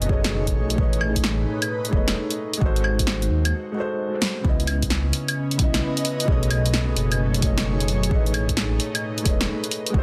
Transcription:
0.00 0.57 F#1 loud
0.00 0.05 B2 medium
0.00 0.78 B2 medium
0.00 0.07 A3 medium
0.00 2.61 A3 medium
0.00 3.53 D#4 medium
0.00 0.09 G#4 medium
0.00 2.61 G#4 medium
0.00 0.11 C#5 medium
0.00 2.61 C#5 medium
0.00 0.13 D#5 loud
0.00 closed hi-hat soft
0.05 0.74 B2 medium
0.05 0.73 A3 medium
0.05 0.75 G#4 medium
0.09 0.77 C#5 medium
0.09 0.78 D#5 medium
0.09 kick loud
0.24 snare loud
0.24 closed hi-hat soft
0.47 kick medium
0.47 closed hi-hat soft
0.55 0.77 B1 loud
0.70 closed hi-hat medium
0.74 1.46 A1 loud
0.74 2.61 A2 medium
0.74 1.87 A3 medium
0.74 1.89 G#4 medium
0.74 1.91 B4 medium
0.74 kick loud
0.80 1.92 C#5 medium
0.80 1.93 D#5 medium
0.93 closed hi-hat soft
1.01 claves medium
1.16 2.61 B4 medium
1.16 kick medium
1.16 closed hi-hat medium
1.24 snare loud
1.62 closed hi-hat medium
1.62 claves medium
1.85 closed hi-hat soft
1.89 2.14 E1 medium
1.89 2.58 A3 medium
1.89 2.59 G#4 medium
1.89 kick loud
1.93 2.60 B4 medium
1.93 2.61 C#5 medium
1.93 2.62 D#5 medium
2.08 snare loud
2.08 closed hi-hat medium
2.30 closed hi-hat soft
2.54 3.70 G#3 medium
2.54 closed hi-hat medium
2.60 3.29 G#1 loud
2.60 3.73 F#4 medium
2.60 3.75 A4 medium
2.60 kick loud
2.65 3.76 C5 loud
2.76 closed hi-hat soft
2.84 claves medium
2.99 kick medium
2.99 closed hi-hat medium
3.07 snare loud
3.22 closed hi-hat soft
3.30 3.53 D#2 loud
3.45 closed hi-hat medium
3.45 claves medium
3.72 4.41 G#3 medium
3.72 4.42 F#4 medium
3.77 4.43 A4 medium
3.77 4.45 C5 loud
4.22 snare medium
4.41 5.12 C#2 loud
4.41 5.54 C#3 medium
4.41 6.28 C#3 medium
4.41 5.56 B3 medium
4.41 kick loud
4.46 5.58 E4 medium
4.46 5.59 D#5 medium
4.60 closed hi-hat soft
4.67 open hi-hat medium
4.67 claves medium
4.75 7.03 C#4 medium
4.83 kick medium
4.83 closed hi-hat medium
4.90 snare loud
5.13 open hi-hat medium
5.28 6.28 E4 medium
5.28 7.03 B4 medium
5.28 7.03 D#5 medium
5.28 closed hi-hat medium
5.28 claves medium
5.51 6.24 C#3 medium
5.51 closed hi-hat soft
5.58 5.81 B1 medium
5.58 6.25 B3 medium
5.58 6.27 E4 medium
5.58 kick loud
5.58 open hi-hat medium
5.63 6.28 D#5 loud
5.74 snare loud
5.74 closed hi-hat medium
5.97 closed hi-hat soft
6.05 open hi-hat medium
6.20 7.37 B2 medium
6.20 closed hi-hat medium
6.26 6.96 B1 loud
6.26 8.11 B2 loud
6.26 7.39 A3 medium
6.26 7.41 G#4 medium
6.26 7.42 C#5 medium
6.26 kick loud
6.32 7.43 D#5 loud
6.43 closed hi-hat soft
6.50 9.94 G#4 loud
6.50 open hi-hat medium
6.50 claves medium
6.56 9.94 A3 medium
6.66 closed hi-hat medium
6.74 snare loud
6.96 7.87 F#1 loud
6.96 open hi-hat medium
7.02 9.94 C#5 medium
7.12 10.03 D#4 medium
7.12 closed hi-hat medium
7.12 claves medium
7.34 8.07 B2 medium
7.34 closed hi-hat soft
7.40 8.06 A3 medium
7.40 8.08 G#4 medium
7.40 kick loud
7.40 open hi-hat medium
7.44 8.10 C#5 medium
7.44 8.11 D#5 loud
7.58 snare loud
7.58 closed hi-hat medium
7.80 closed hi-hat soft
7.88 8.10 F#1 loud
7.88 open hi-hat medium
8.03 9.20 A3 medium
8.03 closed hi-hat medium
8.09 8.79 A1 loud
8.09 9.94 A2 medium
8.09 9.22 G#4 medium
8.09 9.24 B4 medium
8.09 9.25 C#5 medium
8.09 kick loud
8.15 9.26 D#5 medium
8.26 closed hi-hat soft
8.34 open hi-hat medium
8.34 claves medium
8.49 kick medium
8.49 closed hi-hat medium
8.57 snare loud
8.80 open hi-hat medium
8.95 9.94 B4 medium
8.95 closed hi-hat medium
8.95 claves medium
9.18 9.90 A3 medium
9.18 closed hi-hat soft
9.24 9.47 E1 medium
9.24 9.91 G#4 medium
9.24 9.93 B4 medium
9.24 9.93 C#5 medium
9.24 kick loud
9.24 open hi-hat medium
9.30 9.94 D#5 loud
9.41 snare loud
9.41 closed hi-hat medium
9.64 closed hi-hat soft
9.71 open hi-hat medium
9.87 10.03 G#3 medium
9.87 closed hi-hat medium
9.93 10.03 G#1 loud
9.93 10.03 F#4 medium
9.93 10.03 A4 medium
9.93 kick loud
9.98 10.03 C5 loud

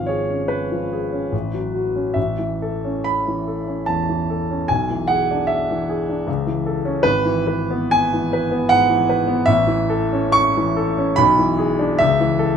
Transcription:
0.00 1.28 G#1 soft
0.00 0.23 F3 soft
0.00 1.35 F5 medium
0.06 0.42 G#4 soft
0.06 0.49 C#5 medium
0.30 0.96 C#4 soft
0.48 1.72 B4 medium
0.72 1.04 F3 soft
0.93 1.25 G#4 soft
1.12 1.33 C#4 soft
1.32 2.13 A1 soft
1.54 1.87 F#3 soft
1.74 2.08 F#4 soft
1.96 2.16 C#4 soft
2.14 4.65 A1 soft
2.14 3.05 E5 medium
2.39 2.75 E3 soft
2.62 2.98 A4 soft
2.84 3.51 C#4 soft
3.04 3.87 B5 medium
3.28 3.59 E3 soft
3.48 3.79 A4 soft
3.67 3.99 C#4 soft
3.86 4.21 E2 soft
3.86 4.69 A5 medium
4.09 4.41 E3 soft
4.30 4.62 A4 soft
4.50 4.70 C#4 soft
4.68 6.24 B1 medium
4.68 5.09 G#5 medium
4.90 5.22 E3 soft
5.08 5.42 G#4 soft
5.08 5.49 F#5 medium
5.31 5.94 D4 soft
5.47 6.64 E5 medium
5.71 6.01 E3 soft
5.89 6.20 G#4 soft
6.09 6.28 D4 soft
6.27 7.02 C#2 medium
6.47 6.77 E3 soft
6.66 6.97 A4 soft
6.85 7.05 C#4 medium
7.03 9.45 G#1 medium
7.03 7.46 B4 medium
7.25 7.62 E3 medium
7.47 7.84 B4 medium
7.70 8.37 B3 medium
7.91 8.71 G#5 loud
8.13 8.45 E3 soft
8.33 8.64 B4 medium
8.51 8.83 B3 medium
8.69 9.02 G#2 soft
8.69 9.47 F#5 loud
8.90 9.21 E3 medium
9.09 9.41 B4 medium
9.27 9.48 B3 medium
9.46 11.15 A1 medium
9.46 10.36 E5 loud
9.67 10.05 E3 medium
9.90 10.27 A4 medium
10.12 10.83 C#4 medium
10.32 11.18 C#6 loud
10.57 10.91 E3 medium
10.77 11.11 A4 medium
10.98 11.19 C#4 medium
11.16 11.97 B1 medium
11.16 11.99 B5 loud
11.38 11.72 E3 medium
11.58 11.92 G#4 medium
11.79 12.00 D4 medium
11.99 12.56 C#2 medium
11.99 12.56 E5 loud
12.20 12.52 E3 medium
12.39 12.56 A4 medium

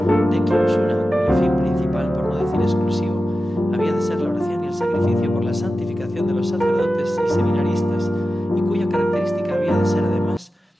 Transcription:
0.00 1.24 G2 soft
0.00 1.26 F3 medium
0.07 1.28 A3 soft
0.07 1.26 D4 medium
0.07 0.50 F4 medium
0.07 0.18 A4 medium
0.11 1.30 A#3 medium
0.50 1.26 F4 medium
0.50 1.26 A4 medium
0.50 1.11 C5 medium
1.12 1.30 D5 medium
1.27 2.55 D2 medium
1.27 2.55 C3 medium
1.27 2.56 F#3 medium
1.27 2.52 F4 soft
1.27 2.39 F#4 soft
1.27 2.08 C5 medium
1.27 2.56 F5 medium
1.93 2.23 D5 soft
2.09 2.36 C5 soft
2.24 2.43 A4 soft
2.40 2.61 F#4 soft
2.53 4.92 G2 medium
2.53 3.54 F3 medium
2.58 4.99 A#3 medium
3.55 4.95 F3 soft
3.55 4.98 G3 soft
3.79 4.18 A4 medium
4.20 4.38 D4 soft
4.40 4.79 F4 medium
4.81 5.36 A#4 medium
4.93 7.28 G2 soft
4.93 6.15 F3 soft
5.03 7.36 A#2 soft
6.17 7.32 F3 soft
6.17 7.34 G3 soft
6.60 6.77 A#4 medium
6.79 7.16 B4 medium
7.18 8.47 A#4 medium
7.30 9.66 G2 medium
7.30 8.48 F3 medium
7.40 9.68 A#3 medium
8.50 9.67 F3 soft
8.50 9.69 G3 soft
8.94 9.10 A#4 medium
9.13 9.50 D5 medium
9.51 9.69 C5 medium
9.68 10.37 G2 medium
9.68 10.37 F3 medium
9.68 10.37 A#3 medium
9.68 10.37 A#4 medium

